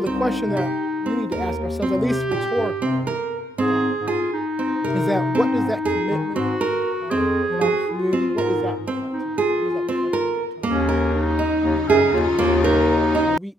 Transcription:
0.05 0.38 C2 medium
0.05 0.35 C4 medium
0.05 1.76 D#4 medium
0.44 0.65 C3 medium
0.57 0.86 G4 medium
1.06 1.21 C4 medium
1.32 1.53 D#2 medium
1.32 1.61 A#4 medium
1.56 1.78 D#2 medium
1.82 2.11 C4 medium
1.95 2.26 C3 medium
2.07 3.29 G4 loud
2.31 2.43 A#2 medium
2.31 2.61 G4 medium
2.57 2.68 G2 medium
2.81 3.03 C3 medium
2.81 2.97 C4 medium
3.07 3.36 A#4 medium
3.57 3.90 G#2 medium
3.57 3.88 C4 medium
3.57 4.09 G#4 loud
3.96 4.17 G#2 medium
4.07 4.33 F4 medium
4.07 4.37 G#4 medium
4.33 6.32 D#4 medium
4.59 4.74 C4 medium
4.83 5.05 C3 medium
4.83 5.14 A#4 medium
5.09 5.30 C3 medium
5.35 5.64 C4 medium
5.47 5.79 G#2 medium
5.85 5.96 F2 medium
5.85 6.15 G#4 medium
6.10 6.21 D#3 medium
6.35 6.56 G#2 medium
6.35 6.50 C4 medium
6.35 7.12 F#4 medium
6.61 6.90 A#4 medium
7.10 7.43 F2 medium
7.10 7.41 C4 medium
7.10 7.63 G#4 medium
7.49 7.70 F3 medium
7.61 7.87 F#4 medium
7.61 7.91 G#4 medium
7.88 8.82 F4 medium
8.13 8.27 C4 medium
8.37 8.59 G#2 medium
8.37 8.67 A#4 medium
8.63 8.73 G#2 medium
8.87 9.17 C4 medium
9.13 9.40 D#4 medium
9.38 9.89 F4 medium
9.38 9.67 G#4 medium
9.88 10.03 C4 medium
9.88 10.36 F4 medium
10.13 10.42 A#4 medium
10.63 11.49 D#2 loud
10.63 13.38 C#3 medium
10.63 13.38 F#3 medium
10.63 10.78 A#3 medium
10.63 11.11 C#4 medium
10.63 13.38 D#4 medium
10.89 11.18 A#4 medium
11.14 11.90 D#4 medium
11.39 11.68 D#4 medium
11.64 11.75 D#2 medium
11.88 12.00 F#2 medium
11.88 12.15 C#4 medium
11.88 12.19 G#4 medium
12.14 12.25 D#2 medium
12.14 12.66 F4 loud
12.39 13.23 D#2 loud
12.39 12.53 A#3 medium
12.64 13.38 D#4 loud
12.64 12.93 A#4 medium
13.15 13.38 D#4 medium

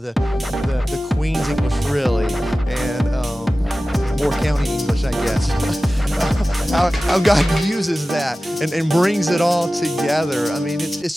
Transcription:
0.16 0.38 G1 medium
0.16 7.68 G3 medium
0.16 7.68 D4 medium
0.16 0.25 G4 medium
0.16 7.68 A#4 medium
0.16 kick loud
0.30 0.36 G4 medium
0.40 0.86 G1 medium
0.40 open hi-hat medium
0.53 0.65 A#3 medium
0.53 0.65 D4 medium
0.53 0.65 G4 medium
0.64 kick medium
0.87 1.05 F4 medium
0.87 open hi-hat loud
1.11 kick loud
1.34 1.57 G1 medium
1.34 1.43 A#3 medium
1.34 1.43 D4 medium
1.34 1.43 G4 medium
1.34 open hi-hat loud
1.48 1.55 D4 medium
1.58 1.93 G2 loud
1.58 1.67 D4 medium
1.58 kick loud
1.71 1.83 A#3 medium
1.71 1.83 D4 medium
1.71 1.83 G4 medium
1.82 open hi-hat loud
2.05 2.53 F4 medium
2.05 kick loud
2.19 2.64 G1 loud
2.29 open hi-hat loud
2.42 2.49 A#3 medium
2.42 2.49 D4 medium
2.42 2.49 G4 medium
2.53 kick medium
2.66 2.88 G1 medium
2.76 3.23 D4 medium
2.76 open hi-hat loud
3.00 kick loud
3.24 open hi-hat loud
3.47 kick loud
3.61 3.82 A#1 medium
3.71 3.80 A#3 medium
3.71 3.80 D4 medium
3.71 3.80 G4 medium
3.71 open hi-hat loud
3.84 3.93 A#1 loud
3.94 4.16 G1 medium
3.94 4.03 G4 medium
3.94 kick loud
3.94 shaker medium
4.07 4.14 G4 medium
4.07 shaker soft
4.18 4.64 G1 medium
4.18 open hi-hat loud
4.31 4.43 A#3 medium
4.31 4.43 D4 medium
4.31 4.43 G4 medium
4.31 shaker medium
4.42 kick loud
4.42 shaker medium
4.55 shaker soft
4.65 4.83 F4 medium
4.65 open hi-hat loud
4.79 shaker medium
4.89 kick loud
4.89 shaker medium
5.03 shaker soft
5.13 5.35 G1 medium
5.13 5.21 A#3 medium
5.13 5.21 D4 medium
5.13 5.21 F4 medium
5.13 5.21 G4 medium
5.13 open hi-hat loud
5.26 5.32 F4 medium
5.26 shaker medium
5.36 5.71 G2 medium
5.36 kick loud
5.36 shaker medium
5.49 5.61 A#3 medium
5.49 5.61 D4 medium
5.49 5.61 G4 medium
5.49 shaker soft
5.60 5.78 D4 medium
5.60 open hi-hat loud
5.73 shaker medium
5.83 kick loud
5.83 shaker medium
5.96 6.42 G1 loud
5.96 shaker soft
6.07 open hi-hat loud
6.20 6.27 A#3 medium
6.20 6.27 D4 medium
6.20 6.27 G4 medium
6.20 shaker medium
6.31 kick loud
6.31 shaker medium
6.44 6.65 G1 medium
6.44 shaker soft
6.54 open hi-hat loud
6.67 7.13 A#1 loud
6.67 6.84 C4 medium
6.67 shaker medium
6.78 kick loud
6.78 snare medium
6.78 shaker medium
6.90 snare medium
6.90 shaker soft
7.01 7.10 F4 medium
7.01 open hi-hat loud
7.09 snare medium
7.15 7.22 F4 medium
7.15 shaker medium
7.25 kick loud
7.25 snare medium
7.25 shaker medium
7.38 7.60 G1 medium
7.38 snare medium
7.38 shaker soft
7.49 7.58 A#3 medium
7.49 7.58 D4 medium
7.49 7.58 G4 medium
7.49 7.72 G4 medium
7.49 open hi-hat loud
7.57 snare loud
7.62 shaker medium
7.72 11.02 G3 medium
7.72 11.02 D4 medium
7.72 7.81 G4 medium
7.72 11.02 A#4 medium
7.72 closed hi-hat medium
7.72 shaker medium
7.85 7.92 G4 medium
7.85 shaker soft
7.96 open hi-hat loud
8.09 8.21 A#3 medium
8.09 8.21 D4 medium
8.09 8.21 G4 loud
8.09 closed hi-hat medium
8.09 shaker medium
8.19 closed hi-hat medium
8.19 shaker medium
8.34 shaker soft
8.43 8.62 F4 medium
8.43 open hi-hat loud
8.56 closed hi-hat medium
8.56 shaker medium
8.67 shaker medium
8.80 closed hi-hat soft
8.80 shaker soft
8.90 8.99 A#3 medium
8.90 8.99 D4 medium
8.90 8.99 G4 medium
8.90 open hi-hat loud
9.03 9.10 D4 medium
9.03 closed hi-hat medium
9.03 shaker medium
9.14 9.23 D4 medium
9.14 closed hi-hat medium
9.14 shaker medium
9.27 9.39 A#3 medium
9.27 9.39 D4 medium
9.27 9.39 G4 medium
9.27 shaker soft
9.38 open hi-hat loud
9.51 closed hi-hat medium
9.51 shaker medium
9.61 10.09 F4 medium
9.61 closed hi-hat medium
9.61 shaker medium
9.75 shaker soft
9.85 open hi-hat loud
9.98 10.05 A#3 medium
9.98 10.05 D4 medium
9.98 10.05 G4 medium
9.98 closed hi-hat medium
9.98 shaker medium
10.09 closed hi-hat medium
10.09 shaker medium
10.22 shaker soft
10.32 10.80 D4 medium
10.32 open hi-hat loud
10.45 closed hi-hat soft
10.45 shaker medium
10.55 shaker medium
10.69 closed hi-hat soft
10.69 shaker soft
10.79 open hi-hat loud
10.92 closed hi-hat medium
10.92 shaker medium

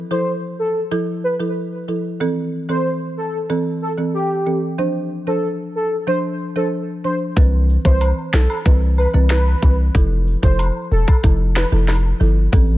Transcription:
0.11 0.27 F3 medium
0.11 0.27 E4 medium
0.11 0.27 A4 medium
0.11 0.32 C5 medium
0.59 0.80 A4 medium
0.91 1.07 F3 loud
0.91 1.07 E4 medium
0.91 1.07 A4 loud
1.24 1.34 B4 medium
1.40 1.84 F3 medium
1.40 1.84 E4 medium
1.40 1.85 A4 medium
1.88 2.18 F3 medium
1.88 2.18 E4 medium
1.88 2.18 A4 medium
2.20 2.36 E3 loud
2.20 2.36 C4 medium
2.20 2.36 A4 loud
2.69 2.85 E3 medium
2.69 2.85 C4 medium
2.69 2.85 A4 medium
2.69 2.90 C5 medium
3.17 3.38 A4 medium
3.49 3.65 E3 medium
3.49 3.65 C4 medium
3.49 3.66 A4 loud
3.82 3.92 A4 medium
3.98 4.14 E3 medium
3.98 4.14 C4 medium
3.98 4.14 A4 medium
4.14 4.60 G4 loud
4.46 4.62 E3 medium
4.46 4.62 C4 medium
4.46 4.62 A4 medium
4.78 4.94 F3 loud
4.78 4.94 D4 medium
4.78 4.95 C5 loud
5.27 5.43 F3 medium
5.27 5.43 D4 medium
5.27 5.48 A4 medium
5.27 5.43 C5 medium
5.75 5.96 A4 medium
6.07 6.23 F3 loud
6.07 6.23 D4 medium
6.07 6.18 C5 loud
6.07 6.23 C5 loud
6.56 7.00 F3 medium
6.56 7.01 D4 medium
6.56 6.67 A4 medium
6.56 7.01 C5 medium
7.04 7.34 F3 medium
7.04 7.34 D4 medium
7.04 7.15 C5 medium
7.04 7.34 C5 medium
7.36 7.78 C2 loud
7.36 7.52 E3 medium
7.36 7.52 C4 medium
7.36 7.53 B4 loud
7.36 kick loud
7.36 closed hi-hat medium
7.69 cabasa medium
7.85 8.12 C2 medium
7.85 8.01 E3 medium
7.85 8.01 C4 medium
7.85 8.01 B4 medium
7.85 8.06 C5 medium
7.85 kick medium
8.01 closed hi-hat medium
8.01 high woodblock medium
8.33 8.47 B1 loud
8.33 8.55 A4 medium
8.33 finger snap loud
8.33 snare loud
8.33 cabasa medium
8.50 high woodblock medium
8.65 9.07 C2 medium
8.65 8.81 E3 medium
8.65 8.81 C4 medium
8.65 8.82 B4 loud
8.65 kick loud
8.65 closed hi-hat medium
8.98 9.08 B4 medium
8.98 cabasa medium
8.98 high woodblock medium
9.14 9.55 C2 medium
9.14 9.58 E3 medium
9.14 9.59 C4 medium
9.14 9.59 B4 medium
9.30 9.76 B4 medium
9.30 finger snap medium
9.30 snare loud
9.30 closed hi-hat medium
9.30 high woodblock medium
9.62 9.90 C2 medium
9.62 9.92 E3 medium
9.62 9.92 C4 medium
9.62 9.92 B4 medium
9.62 kick loud
9.62 cabasa medium
9.95 10.36 F1 loud
9.95 10.10 F3 medium
9.95 10.11 E4 medium
9.95 10.11 A4 loud
9.95 kick loud
9.95 closed hi-hat medium
10.27 cabasa medium
10.43 10.70 F1 loud
10.43 10.59 F3 medium
10.43 10.59 E4 medium
10.43 10.59 A4 medium
10.43 10.64 C5 medium
10.43 kick medium
10.59 closed hi-hat medium
10.59 high woodblock medium
10.91 11.05 E1 medium
10.91 11.13 A4 medium
10.91 cabasa medium
11.08 kick loud
11.08 high woodblock medium
11.24 11.65 F1 loud
11.24 11.39 F3 loud
11.24 11.40 E4 medium
11.24 11.40 A4 loud
11.24 kick loud
11.24 closed hi-hat medium
11.56 11.67 B4 medium
11.56 finger snap loud
11.56 snare loud
11.56 cabasa medium
11.56 high woodblock medium
11.72 12.13 F1 loud
11.72 12.17 F3 medium
11.72 12.17 E4 medium
11.72 12.17 A4 medium
11.88 snare medium
11.88 closed hi-hat medium
11.88 high woodblock medium
12.20 12.48 G1 medium
12.20 12.50 F3 medium
12.20 12.50 E4 medium
12.20 12.50 A4 medium
12.20 cabasa medium
12.52 12.77 A1 loud
12.52 12.68 E3 loud
12.52 12.69 C4 medium
12.52 12.69 A4 loud
12.52 kick loud
12.52 closed hi-hat medium

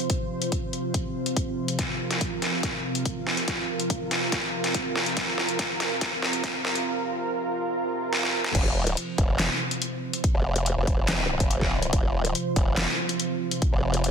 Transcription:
0.00 8.51 C3 medium
0.00 8.51 F3 medium
0.00 8.51 F4 medium
0.00 1.75 C5 medium
0.10 kick loud
0.10 closed hi-hat medium
0.42 closed hi-hat medium
0.52 kick loud
0.52 closed hi-hat medium
0.73 closed hi-hat soft
0.94 kick loud
0.94 closed hi-hat medium
1.26 closed hi-hat soft
1.37 kick loud
1.37 closed hi-hat medium
1.68 closed hi-hat soft
1.79 8.51 A#4 medium
1.79 kick loud
1.79 snare soft
1.79 closed hi-hat medium
2.11 snare soft
2.11 closed hi-hat medium
2.21 kick loud
2.21 closed hi-hat medium
2.42 snare medium
2.42 closed hi-hat soft
2.63 kick loud
2.63 snare medium
2.63 closed hi-hat medium
2.95 closed hi-hat medium
3.05 kick loud
3.05 closed hi-hat medium
3.27 snare medium
3.37 closed hi-hat medium
3.48 kick loud
3.48 snare medium
3.48 closed hi-hat medium
3.80 closed hi-hat medium
3.90 kick loud
3.90 closed hi-hat medium
4.11 snare medium
4.11 closed hi-hat medium
4.32 kick loud
4.32 snare medium
4.32 closed hi-hat medium
4.64 snare medium
4.64 closed hi-hat medium
4.74 kick loud
4.74 closed hi-hat medium
4.96 snare medium
5.06 closed hi-hat medium
5.17 kick loud
5.17 snare medium
5.17 closed hi-hat medium
5.38 snare medium
5.49 closed hi-hat medium
5.59 kick loud
5.59 snare medium
5.59 closed hi-hat medium
5.80 snare medium
5.80 closed hi-hat medium
6.01 kick loud
6.01 snare medium
6.01 closed hi-hat medium
6.22 snare medium
6.33 closed hi-hat medium
6.44 kick loud
6.44 snare medium
6.44 closed hi-hat medium
6.65 snare medium
6.75 closed hi-hat medium
8.13 snare medium
8.23 snare medium
8.44 snare medium
8.55 8.95 F1 loud
8.55 14.11 C3 medium
8.55 14.11 F3 medium
8.55 14.11 F4 medium
8.55 14.11 C5 medium
8.55 kick loud
8.55 closed hi-hat medium
8.55 crash loud
8.87 closed hi-hat medium
8.97 closed hi-hat medium
9.18 9.48 F1 loud
9.18 kick loud
9.18 closed hi-hat medium
9.39 snare loud
9.39 clap medium
9.39 closed hi-hat medium
9.71 closed hi-hat medium
9.82 closed hi-hat medium
10.13 closed hi-hat medium
10.24 kick loud
10.24 closed hi-hat medium
10.35 10.75 F1 loud
10.56 closed hi-hat medium
10.66 closed hi-hat medium
10.77 11.38 F1 loud
10.87 kick loud
10.87 closed hi-hat medium
11.08 snare loud
11.08 clap loud
11.08 closed hi-hat medium
11.40 11.91 F1 medium
11.40 kick loud
11.40 closed hi-hat medium
11.51 closed hi-hat medium
11.61 kick medium
11.61 snare soft
11.82 closed hi-hat medium
11.93 12.33 F1 loud
11.93 kick loud
11.93 closed hi-hat medium
12.25 closed hi-hat medium
12.35 closed hi-hat medium
12.56 12.86 F1 loud
12.56 kick loud
12.56 closed hi-hat medium
12.77 snare loud
12.77 clap medium
12.77 closed hi-hat medium
13.09 closed hi-hat medium
13.20 closed hi-hat medium
13.51 closed hi-hat medium
13.62 kick loud
13.62 closed hi-hat medium
13.73 14.11 F1 loud
13.94 closed hi-hat medium
14.04 closed hi-hat medium

